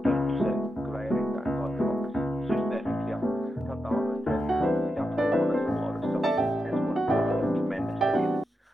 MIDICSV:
0, 0, Header, 1, 2, 480
1, 0, Start_track
1, 0, Tempo, 351494
1, 60, Time_signature, 4, 2, 24, 8
1, 11520, End_track
2, 0, Start_track
2, 0, Title_t, "Grand piano"
2, 0, Program_c, 0, 0
2, 63, Note_on_c, 0, 37, 77
2, 73, Note_on_c, 0, 49, 78
2, 475, Note_off_c, 0, 37, 0
2, 480, Note_off_c, 0, 49, 0
2, 539, Note_on_c, 0, 57, 45
2, 542, Note_on_c, 0, 56, 56
2, 552, Note_on_c, 0, 59, 48
2, 553, Note_on_c, 0, 66, 54
2, 554, Note_on_c, 0, 64, 52
2, 858, Note_off_c, 0, 57, 0
2, 859, Note_off_c, 0, 56, 0
2, 864, Note_off_c, 0, 59, 0
2, 865, Note_off_c, 0, 66, 0
2, 866, Note_off_c, 0, 64, 0
2, 1037, Note_on_c, 0, 37, 57
2, 1443, Note_off_c, 0, 37, 0
2, 1505, Note_on_c, 0, 57, 49
2, 1506, Note_on_c, 0, 56, 55
2, 1509, Note_on_c, 0, 64, 49
2, 1512, Note_on_c, 0, 59, 51
2, 1518, Note_on_c, 0, 66, 64
2, 1821, Note_off_c, 0, 57, 0
2, 1822, Note_off_c, 0, 56, 0
2, 1823, Note_off_c, 0, 64, 0
2, 1825, Note_off_c, 0, 59, 0
2, 1828, Note_off_c, 0, 66, 0
2, 1982, Note_on_c, 0, 37, 70
2, 2395, Note_off_c, 0, 37, 0
2, 2444, Note_on_c, 0, 57, 45
2, 2453, Note_on_c, 0, 59, 51
2, 2455, Note_on_c, 0, 56, 59
2, 2458, Note_on_c, 0, 66, 57
2, 2460, Note_on_c, 0, 64, 53
2, 2771, Note_off_c, 0, 57, 0
2, 2776, Note_off_c, 0, 59, 0
2, 2777, Note_off_c, 0, 56, 0
2, 2778, Note_off_c, 0, 66, 0
2, 2779, Note_off_c, 0, 64, 0
2, 2926, Note_on_c, 0, 37, 69
2, 3346, Note_off_c, 0, 37, 0
2, 3405, Note_on_c, 0, 56, 60
2, 3409, Note_on_c, 0, 57, 53
2, 3415, Note_on_c, 0, 59, 48
2, 3418, Note_on_c, 0, 66, 66
2, 3420, Note_on_c, 0, 64, 51
2, 3731, Note_off_c, 0, 56, 0
2, 3733, Note_off_c, 0, 57, 0
2, 3736, Note_off_c, 0, 59, 0
2, 3738, Note_off_c, 0, 66, 0
2, 3739, Note_off_c, 0, 64, 0
2, 3897, Note_on_c, 0, 33, 75
2, 4312, Note_off_c, 0, 33, 0
2, 4392, Note_on_c, 0, 59, 45
2, 4400, Note_on_c, 0, 57, 54
2, 4404, Note_on_c, 0, 61, 45
2, 4409, Note_on_c, 0, 67, 50
2, 4705, Note_off_c, 0, 59, 0
2, 4709, Note_off_c, 0, 57, 0
2, 4711, Note_off_c, 0, 61, 0
2, 4713, Note_off_c, 0, 67, 0
2, 4860, Note_on_c, 0, 28, 60
2, 5274, Note_off_c, 0, 28, 0
2, 5329, Note_on_c, 0, 59, 47
2, 5333, Note_on_c, 0, 57, 52
2, 5336, Note_on_c, 0, 61, 49
2, 5342, Note_on_c, 0, 67, 64
2, 5653, Note_off_c, 0, 59, 0
2, 5655, Note_off_c, 0, 57, 0
2, 5656, Note_off_c, 0, 61, 0
2, 5659, Note_off_c, 0, 67, 0
2, 5821, Note_on_c, 0, 38, 71
2, 5822, Note_on_c, 0, 50, 67
2, 6131, Note_on_c, 0, 66, 61
2, 6132, Note_on_c, 0, 78, 82
2, 6234, Note_off_c, 0, 38, 0
2, 6235, Note_off_c, 0, 50, 0
2, 6281, Note_on_c, 0, 52, 52
2, 6283, Note_on_c, 0, 55, 44
2, 6290, Note_on_c, 0, 60, 42
2, 6293, Note_on_c, 0, 59, 41
2, 6293, Note_on_c, 0, 62, 50
2, 6301, Note_off_c, 0, 66, 0
2, 6302, Note_off_c, 0, 78, 0
2, 6322, Note_on_c, 0, 64, 54
2, 6323, Note_on_c, 0, 76, 61
2, 6326, Note_on_c, 0, 71, 51
2, 6337, Note_on_c, 0, 72, 55
2, 6609, Note_off_c, 0, 52, 0
2, 6610, Note_off_c, 0, 55, 0
2, 6613, Note_off_c, 0, 60, 0
2, 6615, Note_off_c, 0, 59, 0
2, 6615, Note_off_c, 0, 62, 0
2, 6781, Note_on_c, 0, 33, 62
2, 7037, Note_off_c, 0, 64, 0
2, 7038, Note_off_c, 0, 76, 0
2, 7040, Note_off_c, 0, 71, 0
2, 7045, Note_off_c, 0, 72, 0
2, 7066, Note_on_c, 0, 62, 67
2, 7074, Note_on_c, 0, 74, 86
2, 7077, Note_on_c, 0, 69, 66
2, 7081, Note_on_c, 0, 71, 63
2, 7194, Note_off_c, 0, 33, 0
2, 7248, Note_off_c, 0, 62, 0
2, 7252, Note_off_c, 0, 74, 0
2, 7253, Note_off_c, 0, 69, 0
2, 7256, Note_off_c, 0, 71, 0
2, 7263, Note_on_c, 0, 76, 78
2, 7270, Note_on_c, 0, 64, 56
2, 7274, Note_on_c, 0, 55, 46
2, 7276, Note_on_c, 0, 52, 48
2, 7277, Note_on_c, 0, 72, 55
2, 7278, Note_on_c, 0, 59, 46
2, 7283, Note_on_c, 0, 60, 43
2, 7283, Note_on_c, 0, 71, 60
2, 7289, Note_on_c, 0, 62, 58
2, 7545, Note_off_c, 0, 60, 0
2, 7545, Note_off_c, 0, 72, 0
2, 7553, Note_off_c, 0, 76, 0
2, 7556, Note_off_c, 0, 64, 0
2, 7563, Note_off_c, 0, 71, 0
2, 7565, Note_on_c, 0, 72, 64
2, 7566, Note_on_c, 0, 60, 47
2, 7571, Note_on_c, 0, 67, 45
2, 7573, Note_on_c, 0, 69, 49
2, 7585, Note_off_c, 0, 55, 0
2, 7586, Note_off_c, 0, 52, 0
2, 7587, Note_off_c, 0, 59, 0
2, 7593, Note_off_c, 0, 62, 0
2, 7738, Note_off_c, 0, 60, 0
2, 7738, Note_off_c, 0, 72, 0
2, 7741, Note_off_c, 0, 67, 0
2, 7741, Note_off_c, 0, 69, 0
2, 7750, Note_on_c, 0, 33, 71
2, 8158, Note_off_c, 0, 33, 0
2, 8225, Note_on_c, 0, 55, 47
2, 8226, Note_on_c, 0, 52, 52
2, 8231, Note_on_c, 0, 59, 43
2, 8235, Note_on_c, 0, 60, 47
2, 8237, Note_on_c, 0, 62, 59
2, 8515, Note_on_c, 0, 81, 101
2, 8518, Note_on_c, 0, 76, 73
2, 8519, Note_on_c, 0, 69, 83
2, 8529, Note_on_c, 0, 74, 78
2, 8540, Note_off_c, 0, 52, 0
2, 8540, Note_off_c, 0, 55, 0
2, 8543, Note_off_c, 0, 59, 0
2, 8545, Note_off_c, 0, 60, 0
2, 8546, Note_off_c, 0, 62, 0
2, 8692, Note_off_c, 0, 76, 0
2, 8692, Note_off_c, 0, 81, 0
2, 8693, Note_off_c, 0, 74, 0
2, 8694, Note_off_c, 0, 69, 0
2, 8705, Note_on_c, 0, 79, 72
2, 8707, Note_on_c, 0, 33, 58
2, 8712, Note_on_c, 0, 76, 62
2, 8713, Note_on_c, 0, 74, 57
2, 8714, Note_on_c, 0, 67, 57
2, 9116, Note_off_c, 0, 33, 0
2, 9172, Note_on_c, 0, 55, 49
2, 9175, Note_on_c, 0, 52, 54
2, 9177, Note_on_c, 0, 59, 50
2, 9180, Note_on_c, 0, 60, 46
2, 9184, Note_on_c, 0, 62, 61
2, 9427, Note_off_c, 0, 79, 0
2, 9431, Note_off_c, 0, 74, 0
2, 9431, Note_off_c, 0, 76, 0
2, 9432, Note_off_c, 0, 67, 0
2, 9493, Note_off_c, 0, 55, 0
2, 9494, Note_off_c, 0, 52, 0
2, 9496, Note_off_c, 0, 59, 0
2, 9497, Note_off_c, 0, 60, 0
2, 9499, Note_off_c, 0, 62, 0
2, 9505, Note_on_c, 0, 78, 77
2, 9509, Note_on_c, 0, 66, 61
2, 9664, Note_on_c, 0, 33, 74
2, 9665, Note_on_c, 0, 45, 73
2, 9667, Note_off_c, 0, 78, 0
2, 9669, Note_off_c, 0, 66, 0
2, 9693, Note_on_c, 0, 79, 68
2, 9701, Note_on_c, 0, 76, 65
2, 9704, Note_on_c, 0, 67, 65
2, 9704, Note_on_c, 0, 74, 65
2, 9951, Note_off_c, 0, 76, 0
2, 9967, Note_off_c, 0, 79, 0
2, 9972, Note_off_c, 0, 67, 0
2, 9972, Note_on_c, 0, 71, 46
2, 9972, Note_on_c, 0, 76, 57
2, 9973, Note_off_c, 0, 74, 0
2, 9978, Note_on_c, 0, 72, 49
2, 9985, Note_on_c, 0, 64, 48
2, 10074, Note_off_c, 0, 33, 0
2, 10075, Note_off_c, 0, 45, 0
2, 10122, Note_on_c, 0, 52, 52
2, 10133, Note_on_c, 0, 59, 51
2, 10137, Note_on_c, 0, 55, 49
2, 10138, Note_on_c, 0, 60, 51
2, 10139, Note_on_c, 0, 62, 61
2, 10140, Note_off_c, 0, 71, 0
2, 10140, Note_off_c, 0, 76, 0
2, 10143, Note_off_c, 0, 72, 0
2, 10147, Note_off_c, 0, 64, 0
2, 10447, Note_off_c, 0, 52, 0
2, 10453, Note_off_c, 0, 59, 0
2, 10455, Note_off_c, 0, 55, 0
2, 10455, Note_off_c, 0, 60, 0
2, 10456, Note_off_c, 0, 62, 0
2, 10624, Note_on_c, 0, 33, 58
2, 10937, Note_on_c, 0, 74, 77
2, 10938, Note_on_c, 0, 79, 95
2, 10941, Note_on_c, 0, 76, 69
2, 10947, Note_on_c, 0, 67, 71
2, 11034, Note_off_c, 0, 33, 0
2, 11100, Note_on_c, 0, 52, 55
2, 11100, Note_on_c, 0, 59, 50
2, 11102, Note_off_c, 0, 74, 0
2, 11102, Note_off_c, 0, 79, 0
2, 11102, Note_on_c, 0, 60, 48
2, 11104, Note_off_c, 0, 76, 0
2, 11106, Note_on_c, 0, 62, 60
2, 11107, Note_off_c, 0, 67, 0
2, 11107, Note_on_c, 0, 55, 52
2, 11130, Note_on_c, 0, 66, 56
2, 11132, Note_on_c, 0, 78, 74
2, 11416, Note_off_c, 0, 52, 0
2, 11416, Note_off_c, 0, 59, 0
2, 11417, Note_off_c, 0, 60, 0
2, 11419, Note_off_c, 0, 62, 0
2, 11420, Note_off_c, 0, 55, 0
2, 11520, Note_off_c, 0, 66, 0
2, 11520, Note_off_c, 0, 78, 0
2, 11520, End_track
0, 0, End_of_file